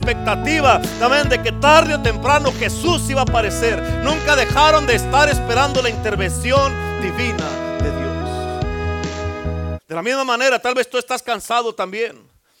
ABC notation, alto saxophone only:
X:1
M:4/4
L:1/8
Q:1/4=73
K:E
V:1 name="Alto saxophone"
F2 E E C2 z2 | E2 G2 F3 z | G2 E2 F G2 z |]